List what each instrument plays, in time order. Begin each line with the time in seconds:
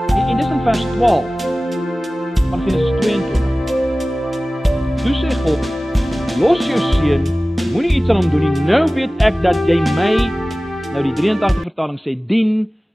Already playing: analog synth pad F3 F4 A4 C5, marimba A5
0.09 upright bass F1, vibraphone C4, marimba G5, kick, closed hi-hat, shaker
0.42 closed hi-hat
0.74 vibraphone F4, snare, closed hi-hat, shaker
1.08 vibraphone F4, marimba F5, snare, closed hi-hat
1.39 vibraphone C4, marimba C5, snare, closed hi-hat, shaker
1.72 vibraphone E4, closed hi-hat
2.04 closed hi-hat
2.36 upright bass C2, analog synth pad C3 C4 E4 D5, vibraphone C4, kick, closed hi-hat, shaker
2.69 upright bass C2, marimba A#4, closed hi-hat
3.02 vibraphone E4, snare, closed hi-hat, shaker
3.34 upright bass C2, vibraphone E4, closed hi-hat
3.67 vibraphone C4, marimba C5, closed hi-hat, shaker
3.99 vibraphone E4, closed hi-hat
4.33 closed hi-hat
4.65 upright bass C2, vibraphone C4, marimba D5, kick, closed hi-hat, shaker
4.97 snare
5.30 vibraphone E4, snare
5.46 snare
5.62 vibraphone E4, snare
5.95 vibraphone C4, kick, snare, shaker
6.12 snare
6.28 vibraphone E4, snare
6.60 snare, shaker
6.76 snare
6.92 upright bass F2, vibraphone E4, kick, closed hi-hat
7.26 closed hi-hat
7.57 vibraphone F4, snare, closed hi-hat
7.89 upright bass F2, vibraphone C4, analog synth pad A4, kick, closed hi-hat
8.06 analog synth pad G4
8.22 closed hi-hat
8.54 vibraphone E4, analog synth pad F4, closed hi-hat
8.70 analog synth pad A4
8.86 vibraphone D4, analog synth pad F4, closed hi-hat
9.18 upright bass F2, vibraphone E4, analog synth pad G4, kick, closed hi-hat
9.53 snare, closed hi-hat
9.85 vibraphone F4, snare, closed hi-hat
10.16 upright bass F2, vibraphone C4, analog synth pad A4, kick, closed hi-hat
10.48 analog synth pad G4, closed hi-hat
10.81 vibraphone E4, analog synth pad A4, closed hi-hat
10.99 analog synth pad A#4
11.15 vibraphone D4, analog synth pad D5, snare, closed hi-hat
11.47 upright bass C2, vibraphone E4, analog synth pad C5, kick, closed hi-hat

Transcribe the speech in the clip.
En, en dis in vers 12 van Genesis 22. Toe sê God: "Los jou seun, moenie iets aan hom doen nie. Nou weet ek dat jy my nou die 83 vertaling sê dien,